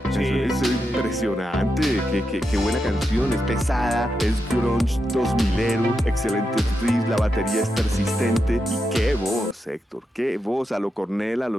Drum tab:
CC |--------|x-------|--------|--------|
HH |--------|xxxxxxxx|xxxxxxxx|xoxoxoxo|
CP |--x---x-|--x---x-|--x---x-|--x---x-|
SD |--o---o-|--o---o-|--o---o-|--o---o-|
BD |--------|o-o-o-o-|o-o-o-o-|o-o-o-o-|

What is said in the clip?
Canciones sí, impresionante, qué, qué, qué, buena canción, es pesada, es grunge 2000ero, excelentes riffs, la batería es persistente y qué voz, Héctor, qué voz a lo Cornell, a lo